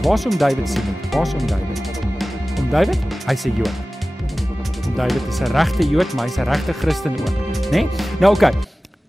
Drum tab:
HH |x---x---xx-xx--x|x---x---xx-xx--x|x---x---xx-xx--x|x---x---xx-xx--x|
SH |---x-x----------|---x-x----------|---x-x----------|---x-x----------|
SD |--------o-------|--------o-------|--o-----o-------|--------o-------|
T2 |o-----o----o----|-o----o-----o---|-o-----o----o---|o----o-----o----|
BD |o---------------|o-----o---------|o-------------o-|o--o----------o-|

HH |x---x---xx-xx--x|x---x---xx-xx---|
SH |---x-x----------|---x-x----------|
SD |--o-----o-------|--------o-------|
T2 |o-----o----o----|-o----o-----o---|
BD |o----------o----|o--o----------o-|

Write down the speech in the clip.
Waar's om David Singer? Waar's om David? Om David? Hy's 'n Jood. Om David is 'n regte Jood, maar hy's 'n regte Christen ook, né? Nee? Nou oké. Okay